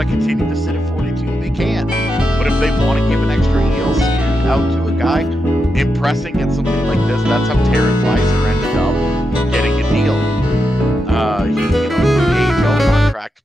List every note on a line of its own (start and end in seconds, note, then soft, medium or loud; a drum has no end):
0.09 0.37 D2 medium
0.09 0.29 E3 medium
0.09 0.29 B3 medium
0.09 0.29 D4 medium
0.09 0.30 G#4 medium
0.38 0.96 E2 medium
0.38 0.58 E3 soft
0.38 1.22 E3 soft
0.38 0.59 B3 soft
0.38 1.22 B3 medium
0.38 1.22 D4 soft
0.38 0.59 D4 soft
0.38 1.22 G#4 medium
0.38 0.60 G#4 soft
0.67 0.87 E3 medium
0.67 0.87 B3 medium
0.67 0.88 D4 medium
0.67 0.88 G#4 medium
0.97 1.43 B1 medium
0.97 1.17 E3 soft
0.97 1.18 B3 medium
0.97 1.18 D4 medium
0.97 1.18 G#4 medium
1.27 1.47 E3 medium
1.27 1.47 B3 medium
1.27 1.47 D4 medium
1.27 1.47 G#4 medium
1.46 1.58 B1 medium
1.58 2.15 A1 medium
1.58 1.77 A2 soft
1.58 2.41 E3 medium
1.58 1.78 G3 soft
1.58 2.41 A3 soft
1.58 2.41 C#4 medium
1.58 1.78 C#4 soft
1.58 1.78 E4 medium
1.58 2.41 G4 medium
1.87 2.06 A2 medium
1.87 2.07 G3 medium
1.87 2.07 C#4 medium
1.87 2.08 E4 medium
1.87 2.05 E4 medium
1.87 2.05 A4 medium
1.87 2.06 C#5 medium
1.87 2.06 G5 medium
2.07 2.19 D4 medium
2.07 2.18 G4 medium
2.07 2.19 B4 medium
2.07 2.19 F#5 medium
2.18 2.75 E1 medium
2.18 2.37 A2 soft
2.18 2.37 G3 soft
2.18 2.38 C#4 soft
2.18 2.47 C#4 medium
2.18 2.38 E4 medium
2.18 2.46 G4 medium
2.18 2.47 A4 medium
2.18 2.46 E5 medium
2.47 2.66 A2 medium
2.47 2.67 G3 medium
2.47 2.76 C#4 medium
2.47 2.67 C#4 medium
2.47 2.67 E4 medium
2.47 2.76 G4 medium
2.47 2.76 A4 medium
2.47 2.76 E5 medium
2.77 3.34 A1 medium
2.77 2.96 A2 soft
2.77 2.97 G3 soft
2.77 3.06 A3 medium
2.77 2.97 C#4 soft
2.77 3.06 E4 medium
2.77 2.98 E4 soft
2.77 3.06 G4 medium
2.77 3.06 C#5 loud
3.07 3.26 A2 medium
3.07 3.27 G3 medium
3.07 3.38 A3 medium
3.07 3.27 C#4 medium
3.07 3.27 E4 medium
3.07 3.38 E4 medium
3.07 3.38 G4 medium
3.07 3.38 B4 medium
3.37 3.74 E1 medium
3.37 3.56 A2 soft
3.37 3.56 G3 soft
3.37 3.57 C#4 medium
3.37 3.57 E4 medium
3.37 3.68 A4 medium
3.41 3.69 G3 medium
3.41 3.69 C#4 medium
3.41 3.69 E4 medium
3.55 3.66 E3 medium
3.55 3.66 A3 soft
3.55 3.66 C#4 medium
3.55 3.66 G4 medium
3.66 3.86 A2 medium
3.66 3.86 G3 soft
3.66 3.98 A3 medium
3.66 3.86 C#4 medium
3.66 3.86 E4 medium
3.66 3.98 E4 medium
3.66 3.98 G4 medium
3.66 3.98 C#5 medium
3.77 3.86 G1 medium
3.83 3.95 E3 medium
3.83 3.95 A#3 medium
3.83 3.95 C#4 medium
3.83 3.95 D#4 medium
3.87 3.96 A1 medium
3.96 4.53 A#1 medium
3.96 4.15 A#2 soft
3.96 4.16 G3 soft
3.96 4.16 C#4 soft
3.96 4.16 E4 soft
3.96 4.15 A4 medium
3.96 4.14 C5 medium
4.00 4.15 D#4 medium
4.00 4.15 F#5 loud
4.19 4.76 C#4 medium
4.19 4.76 G4 medium
4.19 4.76 A#4 medium
4.19 4.76 E5 medium
4.26 4.45 A#2 medium
4.26 4.45 G3 medium
4.26 4.45 C#4 medium
4.26 4.46 E4 medium
4.43 4.83 E3 medium
4.43 4.83 A#3 soft
4.43 4.83 C#4 soft
4.43 4.83 G4 medium
4.56 5.13 E2 medium
4.56 4.75 A#2 medium
4.56 4.76 G3 medium
4.56 4.76 C#4 medium
4.56 4.76 E4 medium
4.87 5.05 A#2 medium
4.87 5.06 G3 medium
4.87 5.06 C#4 medium
4.87 5.06 E4 medium
5.03 5.14 E3 medium
5.03 5.14 B3 medium
5.03 5.14 D4 medium
5.03 5.14 E4 medium
5.15 5.59 E2 medium
5.15 5.35 E3 soft
5.15 5.35 B3 soft
5.15 5.36 D4 medium
5.15 5.36 G#4 soft
5.44 5.60 E3 medium
5.44 5.64 E3 medium
5.44 5.61 B3 soft
5.44 5.65 B3 medium
5.44 5.61 D4 soft
5.44 5.65 D4 medium
5.44 5.61 G#4 medium
5.44 5.65 G#4 medium
5.64 5.75 F2 medium
5.74 6.19 B1 medium
5.74 5.94 E3 soft
5.74 5.94 B3 soft
5.74 5.95 D4 medium
5.74 5.95 G#4 medium
6.04 6.23 E3 medium
6.04 6.23 B3 medium
6.04 6.24 D4 medium
6.04 6.24 G#4 medium
6.22 muted upright bass stroke soft
6.33 6.91 F#1 medium
6.33 6.53 F#2 soft
6.33 6.53 E3 soft
6.33 6.51 E3 medium
6.33 6.54 A3 soft
6.33 6.51 A3 soft
6.33 6.51 C#4 medium
6.33 6.54 C#4 soft
6.33 6.51 F#4 medium
6.64 6.83 F#2 medium
6.64 6.83 E3 medium
6.64 6.84 A3 medium
6.64 6.81 B3 medium
6.64 6.84 C#4 medium
6.64 6.81 E4 medium
6.64 6.81 G#4 medium
6.64 6.81 D5 medium
6.82 6.94 A3 medium
6.82 6.94 E4 medium
6.82 6.94 F#4 medium
6.82 6.94 C#5 loud
6.94 7.51 A1 medium
6.94 7.13 F#2 soft
6.94 7.13 E3 soft
6.94 7.14 A3 soft
6.94 7.25 A3 medium
6.94 7.14 C#4 soft
6.94 7.25 E4 medium
6.94 7.25 F#4 medium
6.94 7.25 B4 medium
7.23 7.42 F#2 medium
7.23 7.43 E3 medium
7.23 7.40 E3 medium
7.23 7.43 A3 medium
7.23 7.40 A3 medium
7.23 7.52 A3 medium
7.23 7.43 C#4 medium
7.23 7.40 C#4 soft
7.23 7.52 E4 medium
7.23 7.40 F#4 medium
7.23 7.52 F#4 medium
7.23 7.53 B4 medium
7.52 8.10 B1 medium
7.52 7.72 B2 soft
7.52 7.72 F#3 soft
7.52 7.73 A3 soft
7.52 7.73 D#4 soft
7.56 7.73 E3 medium
7.56 7.72 A3 medium
7.56 7.73 C#4 medium
7.56 7.73 G#4 medium
7.71 7.82 D#3 medium
7.71 8.00 F#3 medium
7.71 7.82 A3 medium
7.71 7.82 B3 medium
7.71 8.00 B3 medium
7.71 8.00 D#4 medium
7.71 7.82 F#4 medium
7.71 8.00 A4 loud
7.83 8.02 B2 medium
7.83 8.02 F#3 medium
7.83 8.02 A3 medium
7.83 8.03 D#4 medium
8.03 8.13 D#3 medium
8.03 8.13 A3 medium
8.03 8.14 A3 medium
8.03 8.13 B3 medium
8.03 8.14 D#4 medium
8.03 8.13 F#4 medium
8.03 8.14 F#4 medium
8.03 8.14 B4 medium
8.13 8.57 F#1 medium
8.13 8.32 B2 soft
8.13 8.33 F#3 soft
8.13 8.58 F#3 medium
8.13 8.33 A3 soft
8.13 8.58 B3 medium
8.13 8.58 D#4 medium
8.13 8.33 D#4 soft
8.13 8.58 A4 medium
8.42 8.61 B2 medium
8.42 8.61 F#3 medium
8.42 8.61 A3 medium
8.42 8.62 D#4 medium
8.62 8.89 E3 medium
8.62 8.89 B3 medium
8.62 8.89 D4 medium
8.62 8.89 F#4 medium
8.62 muted upright bass stroke soft
8.73 9.29 E1 medium
8.73 9.54 D3 medium
8.73 8.91 E3 soft
8.73 9.54 G#3 soft
8.73 9.55 B3 medium
8.73 8.92 B3 soft
8.73 8.92 D4 soft
8.73 9.54 E4 medium
8.73 8.93 G#4 soft
8.92 9.21 E3 medium
8.92 9.21 B3 medium
8.92 9.21 D4 medium
8.92 9.21 G#4 medium
9.02 9.21 E3 medium
9.02 9.21 B3 medium
9.02 9.21 D4 medium
9.02 9.21 G#4 medium
9.31 9.88 B1 medium
9.31 9.50 E3 soft
9.31 9.42 G#3 medium
9.31 9.51 B3 medium
9.31 9.51 D4 medium
9.31 9.42 D4 medium
9.31 9.42 E4 medium
9.31 9.51 G#4 soft
9.31 9.42 B4 medium
9.52 9.78 B3 medium
9.52 9.79 E4 medium
9.52 9.78 G#4 medium
9.52 9.78 C#5 medium
9.61 9.80 E3 medium
9.61 9.80 B3 medium
9.61 9.81 D4 medium
9.61 9.81 G#4 medium
9.82 9.93 B3 medium
9.82 9.93 E4 medium
9.82 9.93 G#4 medium
9.82 9.92 D5 medium
9.90 10.35 G#1 medium
9.90 10.07 D3 medium
9.90 10.10 E3 soft
9.90 10.07 G#3 medium
9.90 10.07 B3 medium
9.90 10.10 B3 soft
9.90 10.11 D4 soft
9.90 10.40 D4 medium
9.90 10.07 E4 medium
9.90 10.11 G#4 soft
9.95 10.40 G#3 medium
9.95 10.40 E4 medium
9.95 10.40 B4 medium
10.21 10.40 E3 medium
10.21 10.40 B3 medium
10.21 10.40 D4 medium
10.21 10.41 G#4 medium
10.38 10.49 C2 medium
10.38 10.95 F#3 medium
10.38 10.95 B3 medium
10.38 10.95 D#4 medium
10.38 10.95 A4 medium
10.50 10.95 B1 medium
10.50 10.69 B2 soft
10.50 10.69 F#3 soft
10.50 10.70 A3 soft
10.50 10.70 D#4 soft
10.79 10.98 B2 medium
10.79 10.96 D#3 medium
10.79 10.99 F#3 medium
10.79 10.96 A3 medium
10.79 10.99 A3 medium
10.79 10.96 B3 soft
10.79 10.96 C#4 medium
10.79 10.99 D#4 medium
10.98 muted upright bass stroke soft
11.09 11.38 E2 medium
11.09 11.26 D3 soft
11.09 11.28 E3 soft
11.09 11.26 E3 soft
11.09 11.26 G#3 soft
11.09 11.29 B3 soft
11.09 11.26 B3 soft
11.09 11.29 D4 medium
11.09 11.26 E4 medium
11.09 11.30 G#4 soft
11.39 11.68 D2 medium
11.39 11.58 E3 medium
11.39 11.58 B3 medium
11.39 11.59 D4 medium
11.39 11.59 G#4 medium
11.57 11.66 E3 medium
11.57 11.65 B3 medium
11.57 11.66 D4 medium
11.57 11.65 G#4 loud
11.69 11.97 E2 medium
11.69 11.88 E3 medium
11.69 11.88 B3 medium
11.69 11.89 D4 medium
11.69 11.89 G#4 medium
11.73 11.88 B3 medium
11.90 12.05 E4 medium
11.98 12.27 C#2 medium
11.98 12.14 D3 medium
11.98 12.14 E3 soft
11.98 12.17 E3 medium
11.98 12.14 G#3 medium
11.98 12.14 B3 soft
11.98 12.18 B3 medium
11.98 12.18 D4 medium
11.98 12.14 E4 medium
11.98 12.18 G#4 medium
12.03 12.21 G#4 medium
12.16 12.24 E3 medium
12.16 12.25 B3 medium
12.16 12.25 D4 medium
12.16 12.35 F4 medium
12.16 12.24 F#4 medium
12.28 12.57 B1 medium
12.28 12.47 E3 soft
12.28 12.48 B3 soft
12.28 12.48 D4 soft
12.28 12.49 G#4 soft
12.33 12.52 F#4 medium
12.50 12.65 E4 medium
12.57 12.86 A1 medium
12.57 12.74 D3 soft
12.57 12.73 E3 soft
12.57 12.77 E3 medium
12.57 12.74 G#3 soft
12.57 12.74 B3 soft
12.57 12.78 B3 medium
12.57 12.78 D4 medium
12.57 12.74 E4 soft
12.57 12.78 G#4 medium
12.63 12.78 D4 medium
12.75 12.83 E3 medium
12.75 12.84 B3 medium
12.75 12.83 D4 medium
12.75 12.84 G#4 medium
12.79 12.94 C#4 medium
12.87 13.14 G#1 medium
12.87 13.06 E3 soft
12.87 13.07 B3 soft
12.87 13.07 D4 soft
12.87 13.08 G#4 medium
12.92 13.10 D4 loud
13.08 13.14 C#4 medium